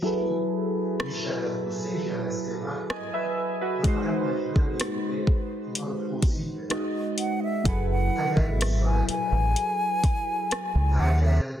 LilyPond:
<<
  \new Staff \with { instrumentName = "Flute" } { \time 4/4 \key fis \dorian \tempo 4 = 63 r1 | r2. r8 fis''16 e''16 | fis''16 fis''8 e''8 gis''16 gis''2 fis''16 e''16 | }
  \new Staff \with { instrumentName = "Synth keys" } { \time 4/4 \key fis \dorian << { r2. <dis'' gis''>16 <b' e''>8 <fis' b'>16~ | <fis' b'>16 r2. r8. | r1 | } \\ { <fis e' gis' a' b'>2. r4 | <gis dis' fis' bis'>2. <gis dis' fis' dis''>4 | <fis e' gis' a' b'>1 | } >> }
  \new Staff \with { instrumentName = "Fingered electric bass" } { \clef bass \time 4/4 \key fis \dorian r1 | r1 | fis,,8 r16 gis,,8. r16 a,,16 r4 r16 cis,16 dis,8 | }
  \new DrumStaff \with { instrumentName = "Drums" } \drummode { \time 4/4 r4 ss4 r4 ss4 | <hh bd>8. bd16 <hh ss>8 bd8 hh8 <hh bd>8 <hh ss>8 hh8 | <hh bd>8. bd16 <hh ss>8 hh8 hh8 <hh bd>8 <hh ss>4 | }
>>